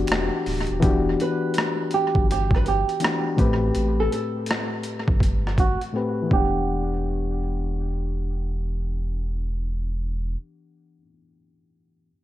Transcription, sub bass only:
0.10 0.30 E1 medium
0.47 0.67 D1 medium
0.70 0.82 D#1 medium
0.83 1.16 E1 loud
2.15 2.84 G1 medium
3.39 3.71 A1 medium
3.76 4.09 A1 medium
5.08 5.77 G1 medium
6.31 10.36 E1 medium

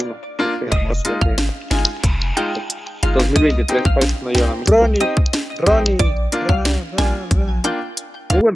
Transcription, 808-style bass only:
0.72 1.00 F1 loud
1.21 1.49 G#1 loud
1.71 1.85 G1 loud
2.04 2.32 F1 loud
3.03 3.31 G1 loud
3.36 3.64 C2 loud
3.85 4.13 A#1 loud
4.35 4.49 C2 loud
4.67 4.96 C2 loud
5.66 5.94 A#1 loud
6.00 6.28 A#1 loud
6.49 6.77 C2 loud
6.98 7.12 A#1 medium
7.31 7.59 A#1 loud
8.30 8.41 D2 loud

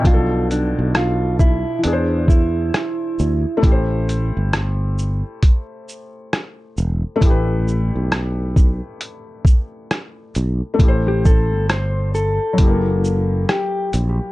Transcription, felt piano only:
0.00 1.78 B2 medium
0.00 1.80 F3 medium
0.00 0.31 G5 medium
0.09 1.81 D4 medium
0.14 1.85 A4 medium
1.78 3.57 E3 medium
1.83 3.59 D4 medium
1.87 3.61 G#4 medium
1.93 3.64 C5 medium
3.57 7.14 A3 medium
3.61 7.16 E4 medium
3.66 7.19 G4 medium
3.72 7.22 C5 medium
7.16 10.72 A3 medium
7.20 10.75 E4 medium
7.25 10.78 G4 medium
7.30 10.80 B4 medium
10.74 12.52 A3 medium
10.79 12.55 E4 medium
10.83 12.57 G4 medium
10.88 12.59 C5 medium
12.53 14.31 F#3 medium
12.58 14.32 E4 medium
12.63 14.32 G4 medium
12.67 14.32 A#3 medium

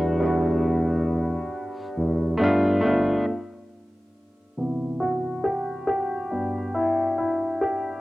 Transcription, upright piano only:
0.00 0.17 G3 medium
0.00 0.18 B3 medium
0.00 0.19 D4 medium
0.00 0.20 F#4 medium
0.20 1.81 G3 medium
0.20 1.82 B3 medium
0.20 1.83 D4 medium
0.26 1.84 F#4 medium
2.37 2.78 A3 medium
2.37 2.79 B3 medium
2.42 2.81 D4 medium
2.42 2.82 F4 loud
2.81 3.22 A3 medium
2.81 3.23 B3 medium
2.85 3.24 D4 medium
2.85 3.25 F4 medium
4.57 5.20 C3 soft
4.57 5.20 E3 soft
4.57 5.21 B3 soft
5.00 5.45 F#4 medium
5.44 5.86 G4 medium
5.87 6.77 G4 loud
6.31 8.00 G2 soft
6.31 8.00 B3 medium
6.31 8.00 F#4 soft
6.74 7.17 E4 medium
7.18 7.28 E4 medium
7.61 8.00 G4 medium

